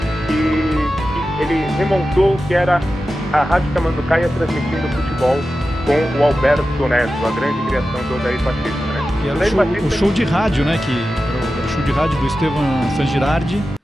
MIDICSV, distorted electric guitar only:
0, 0, Header, 1, 2, 480
1, 0, Start_track
1, 0, Tempo, 697674
1, 669, Time_signature, 4, 2, 24, 8
1, 9471, End_track
2, 0, Start_track
2, 0, Title_t, "Distorted electric guitar"
2, 0, Program_c, 0, 30
2, 23, Note_on_c, 0, 57, 75
2, 41, Note_on_c, 0, 52, 82
2, 52, Note_on_c, 0, 45, 64
2, 480, Note_off_c, 0, 57, 0
2, 489, Note_off_c, 0, 52, 0
2, 494, Note_off_c, 0, 45, 0
2, 671, Note_on_c, 0, 43, 65
2, 686, Note_on_c, 0, 50, 73
2, 698, Note_on_c, 0, 55, 83
2, 1913, Note_off_c, 0, 55, 0
2, 1918, Note_off_c, 0, 43, 0
2, 1922, Note_on_c, 0, 55, 89
2, 1926, Note_off_c, 0, 50, 0
2, 1937, Note_on_c, 0, 50, 70
2, 1946, Note_on_c, 0, 43, 76
2, 2096, Note_off_c, 0, 55, 0
2, 2102, Note_off_c, 0, 43, 0
2, 2104, Note_off_c, 0, 50, 0
2, 2110, Note_on_c, 0, 43, 73
2, 2122, Note_on_c, 0, 50, 83
2, 2137, Note_on_c, 0, 55, 84
2, 2583, Note_off_c, 0, 43, 0
2, 2588, Note_on_c, 0, 40, 74
2, 2589, Note_off_c, 0, 50, 0
2, 2596, Note_off_c, 0, 55, 0
2, 2604, Note_on_c, 0, 47, 85
2, 2616, Note_on_c, 0, 52, 81
2, 3838, Note_off_c, 0, 40, 0
2, 3846, Note_off_c, 0, 47, 0
2, 3851, Note_off_c, 0, 52, 0
2, 3859, Note_on_c, 0, 52, 83
2, 3875, Note_on_c, 0, 47, 73
2, 3884, Note_on_c, 0, 40, 61
2, 4026, Note_off_c, 0, 52, 0
2, 4030, Note_off_c, 0, 40, 0
2, 4034, Note_off_c, 0, 47, 0
2, 4038, Note_on_c, 0, 40, 82
2, 4055, Note_on_c, 0, 47, 81
2, 4069, Note_on_c, 0, 52, 82
2, 4502, Note_off_c, 0, 47, 0
2, 4504, Note_on_c, 0, 50, 71
2, 4507, Note_off_c, 0, 40, 0
2, 4517, Note_off_c, 0, 52, 0
2, 4520, Note_on_c, 0, 57, 81
2, 4534, Note_on_c, 0, 62, 86
2, 5754, Note_off_c, 0, 50, 0
2, 5762, Note_off_c, 0, 57, 0
2, 5768, Note_off_c, 0, 62, 0
2, 5776, Note_on_c, 0, 62, 83
2, 5790, Note_on_c, 0, 57, 73
2, 5799, Note_on_c, 0, 50, 69
2, 5939, Note_off_c, 0, 50, 0
2, 5944, Note_off_c, 0, 62, 0
2, 5948, Note_on_c, 0, 50, 75
2, 5951, Note_off_c, 0, 57, 0
2, 5961, Note_on_c, 0, 57, 74
2, 5978, Note_on_c, 0, 62, 86
2, 6235, Note_off_c, 0, 50, 0
2, 6242, Note_off_c, 0, 57, 0
2, 6250, Note_off_c, 0, 62, 0
2, 6251, Note_on_c, 0, 45, 79
2, 6261, Note_on_c, 0, 52, 89
2, 6273, Note_on_c, 0, 57, 101
2, 7362, Note_off_c, 0, 45, 0
2, 7370, Note_on_c, 0, 45, 61
2, 7377, Note_off_c, 0, 52, 0
2, 7386, Note_on_c, 0, 52, 82
2, 7390, Note_off_c, 0, 57, 0
2, 7399, Note_on_c, 0, 57, 78
2, 7665, Note_off_c, 0, 45, 0
2, 7673, Note_off_c, 0, 52, 0
2, 7679, Note_off_c, 0, 57, 0
2, 7686, Note_on_c, 0, 57, 81
2, 7706, Note_on_c, 0, 52, 84
2, 7716, Note_on_c, 0, 45, 69
2, 8151, Note_off_c, 0, 57, 0
2, 8160, Note_off_c, 0, 52, 0
2, 8165, Note_off_c, 0, 45, 0
2, 8342, Note_on_c, 0, 43, 67
2, 8358, Note_on_c, 0, 50, 78
2, 8371, Note_on_c, 0, 55, 70
2, 9471, Note_off_c, 0, 43, 0
2, 9471, Note_off_c, 0, 50, 0
2, 9471, Note_off_c, 0, 55, 0
2, 9471, End_track
0, 0, End_of_file